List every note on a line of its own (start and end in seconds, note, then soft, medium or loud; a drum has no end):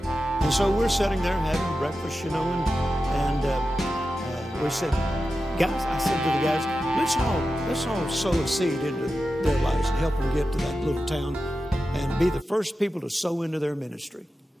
0.00 0.39 E1 medium
0.00 0.41 C3 medium
0.00 0.41 G3 medium
0.00 0.69 C4 medium
0.00 0.40 G4 soft
0.00 0.44 A5 medium
0.00 ride medium
0.04 0.40 C4 soft
0.04 0.41 E4 soft
0.40 1.50 F1 medium
0.40 0.77 C3 medium
0.40 0.78 F3 medium
0.40 0.79 A3 medium
0.40 2.66 A3 medium
0.40 0.79 C4 medium
0.40 4.89 F4 medium
0.40 0.79 F4 medium
0.40 0.78 G4 medium
0.40 4.89 A4 medium
0.40 9.42 G5 medium
0.40 0.79 G5 medium
0.40 kick medium
0.40 ride medium
0.78 1.13 A#2 medium
0.78 1.17 C4 soft
0.78 1.17 F4 soft
0.78 1.16 G4 soft
0.78 1.15 G5 medium
0.78 ride medium
1.15 1.51 C3 medium
1.15 1.54 A3 medium
1.15 1.54 C4 medium
1.15 1.54 F4 medium
1.15 1.52 A5 medium
1.15 ride soft
1.19 1.53 G4 medium
1.53 2.25 F2 medium
1.53 1.89 F3 medium
1.53 1.93 F3 medium
1.53 1.90 A3 medium
1.53 3.79 C4 medium
1.53 1.92 C4 medium
1.53 1.92 F4 medium
1.53 1.92 G4 medium
1.53 1.89 C6 medium
1.53 snare medium
1.53 ride medium
1.92 2.29 A3 medium
1.92 2.30 C4 medium
1.92 2.30 F4 medium
1.92 2.29 G4 medium
1.92 ride soft
2.29 2.65 F1 medium
2.29 2.68 C3 medium
2.29 2.66 C4 soft
2.29 2.66 F4 soft
2.29 2.67 G4 soft
2.29 2.70 A5 medium
2.29 ride medium
2.66 3.76 F1 medium
2.66 3.04 C3 medium
2.66 3.04 F3 medium
2.66 3.04 A3 medium
2.66 4.92 A3 medium
2.66 3.05 C4 medium
2.66 3.04 F4 medium
2.66 3.02 G4 medium
2.66 3.06 G5 medium
2.66 kick medium
2.66 ride medium
3.04 3.35 A#2 medium
3.04 3.41 C4 soft
3.04 3.42 F4 soft
3.04 3.42 G4 medium
3.04 3.35 G5 medium
3.04 ride medium
3.35 3.46 A#2 medium
3.35 3.44 G5 medium
3.41 3.79 C3 medium
3.41 3.79 A3 medium
3.41 3.79 C4 medium
3.41 3.78 F4 medium
3.41 3.78 G4 medium
3.41 3.80 A5 medium
3.41 ride soft
3.79 4.51 F2 medium
3.79 4.15 F3 medium
3.79 4.18 F3 medium
3.79 4.16 A3 medium
3.79 5.20 C4 medium
3.79 4.18 C4 medium
3.79 4.17 F4 medium
3.79 4.17 G4 medium
3.79 4.16 C6 medium
3.79 snare medium
3.79 ride medium
4.17 4.55 A3 medium
4.17 4.56 C4 medium
4.17 4.56 F4 medium
4.17 4.54 G4 medium
4.17 ride soft
4.53 4.91 F1 medium
4.53 4.89 A2 medium
4.53 4.94 F4 soft
4.53 4.93 G4 medium
4.53 4.90 F5 medium
4.53 ride soft
4.58 4.93 C4 soft
4.92 6.02 E1 medium
4.92 5.28 G2 medium
4.92 5.31 E3 medium
4.92 7.18 G3 medium
4.92 5.31 G3 medium
4.92 5.31 C4 medium
4.92 9.42 E4 medium
4.92 5.31 E4 medium
4.92 5.29 G4 medium
4.92 7.17 C5 medium
4.92 5.28 E5 medium
4.92 kick medium
4.92 ride medium
5.30 5.70 G2 medium
5.30 5.67 C4 soft
5.30 5.68 E4 soft
5.30 5.68 G4 medium
5.30 5.70 E5 medium
5.30 ride soft
5.67 6.83 C3 loud
5.67 6.05 G3 medium
5.67 6.06 C4 medium
5.67 6.06 E4 medium
5.67 6.04 G4 medium
5.67 5.74 A5 medium
5.67 ride medium
5.73 6.83 G5 loud
6.05 6.77 E2 medium
6.05 6.45 E3 medium
6.05 6.42 G3 medium
6.05 8.31 C4 medium
6.05 6.43 C4 medium
6.05 6.44 E4 medium
6.05 6.44 G4 medium
6.05 snare loud
6.05 ride medium
6.43 6.81 G3 medium
6.43 6.82 C4 medium
6.43 6.81 E4 medium
6.43 6.80 G4 medium
6.43 ride soft
6.81 7.17 E1 medium
6.81 7.23 C3 medium
6.81 7.19 C4 soft
6.81 7.20 E4 soft
6.81 7.19 G4 soft
6.81 7.23 A5 loud
6.81 ride medium
7.19 8.28 E1 loud
7.19 8.71 G2 medium
7.19 7.57 E3 medium
7.19 9.46 G3 medium
7.19 7.57 G3 medium
7.19 7.57 C4 medium
7.19 7.56 E4 medium
7.19 7.55 G4 medium
7.19 9.44 A#4 medium
7.19 8.05 E5 medium
7.19 kick medium
7.19 ride medium
7.56 7.95 C4 soft
7.56 7.95 E4 soft
7.56 7.94 G4 medium
7.56 ride medium
7.95 8.32 G3 medium
7.95 8.32 C4 medium
7.95 8.32 E4 medium
7.95 8.31 G4 medium
7.95 ride medium
8.32 9.04 E2 medium
8.32 8.71 E3 medium
8.32 8.68 G3 medium
8.32 9.53 C4 medium
8.32 8.69 C4 medium
8.32 8.70 E4 medium
8.32 8.70 G4 medium
8.32 9.10 G4 medium
8.32 kick medium
8.32 snare medium
8.32 ride medium
8.69 9.07 G3 medium
8.69 9.08 C4 medium
8.69 9.08 E4 medium
8.69 9.07 G4 medium
8.69 ride medium
9.07 9.43 E1 medium
9.07 9.45 C4 soft
9.07 9.47 E4 soft
9.07 9.46 G4 medium
9.07 9.46 A#4 loud
9.07 ride medium
9.45 10.55 F1 loud
9.45 11.71 F3 medium
9.45 10.20 F3 medium
9.45 10.21 C4 medium
9.45 10.22 F4 medium
9.45 10.21 A4 loud
9.45 10.22 A4 medium
9.45 kick medium
9.45 crash medium
9.83 10.20 A3 soft
9.83 10.95 C4 soft
9.83 11.33 F4 soft
9.83 closed hi-hat soft
10.20 10.59 F3 soft
10.20 12.09 A3 medium
10.20 10.59 C4 medium
10.20 10.59 F4 medium
10.20 10.59 G4 medium
10.20 closed hi-hat soft
10.25 10.58 A4 medium
10.58 11.31 C2 medium
10.58 11.35 F3 soft
10.58 11.35 C4 soft
10.58 11.35 F4 medium
10.58 11.34 F4 medium
10.58 11.33 A4 medium
10.58 snare medium
10.58 closed hi-hat medium
10.96 12.09 C4 soft
10.96 closed hi-hat soft
11.33 11.70 F1 medium
11.33 11.72 C4 soft
11.33 12.10 F4 medium
11.33 11.73 F4 soft
11.33 11.70 G4 medium
11.33 11.72 A4 soft
11.33 closed hi-hat soft
11.71 12.42 F1 medium
11.71 12.42 F3 medium
11.71 12.42 C4 medium
11.71 12.42 F4 medium
11.71 12.42 A4 medium
11.71 kick medium
11.71 closed hi-hat medium
12.09 12.42 A3 soft
12.09 12.42 C4 soft
12.09 12.42 F4 medium
12.09 closed hi-hat soft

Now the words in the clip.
And so we're sitting there having breakfast, you know, and, and uh, uh we said, guys, I said to the guys, let's all let's all sow a seed into their lives and help them get to that little town and be the first people to sow into their ministry.